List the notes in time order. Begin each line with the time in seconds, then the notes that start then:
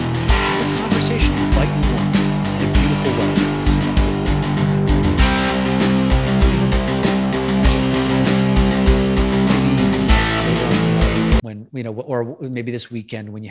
Already playing: E2 B2 E3
0.00 E1
0.13 E2 B2
0.28 G1 G2 D3 G3, kick, crash
0.59 G1 G2 D3, crash
0.75 G2 D3
0.90 G1 G2 D3, snare, crash
1.21 G1 G2 D3, kick, crash
1.37 G2 D3
1.52 G1 G2 D3, kick, crash
1.83 G1 G2 D3, kick, crash
1.98 G2 D3
2.13 G1 G2 D3, snare, crash
2.44 G1 G2 D3, crash
2.59 G2 D3
2.75 G1 G2 D3 G3, kick, crash
3.05 G1 G2 D3, crash
3.21 G2 D3
3.36 G1 G2 D3, snare, crash
3.66 G1 G2 D3, kick, crash
3.83 G2 D3
3.96 G1 G2 D3, kick, crash
4.27 G1 G2 D3, kick, crash
4.43 G2 D3
4.58 G1 G2 D3, high tom
4.89 G1 G2 D3, kick
5.05 G2 D3, floor tom
5.19 C2 C3 G3 C4 G4 D5 E5, kick, splash, crash
5.50 C2 C3 G3, crash
5.66 C3 G3
5.80 C2 C3 G3, snare, crash
6.11 C2 C3 G3, kick, crash
6.26 C3 G3
6.42 C2 C3 G3, kick, crash
6.72 C2 C3 G3, kick, crash
6.88 C3 G3
7.03 C2 C3 G3, snare, crash
7.34 C2 C3 G3, crash
7.50 C3 G3
7.65 C2 C3 G3 C4, kick, crash
7.95 C2 C3 G3, crash
8.10 C3 G3
8.25 C2 C3 G3, snare, crash
8.56 C2 C3 G3, kick, crash
8.72 C3 G3
8.87 C2 C3 G3, kick, crash
9.18 C2 C3 G3, kick, crash
9.32 C3 G3
9.48 C2 C3 G3, snare, crash
9.79 G#1 C3 G3, crash
9.94 C3 G3
10.09 A1 A2 E3 A3 E4 B4 C5, kick, crash
10.40 A1 A2 E3, crash
10.56 A2 E3
10.69 A1 A2 E3, snare, crash
11.00 A1 A2 E3, kick, crash
11.16 A2 E3
11.31 A1 A2 E3, kick, crash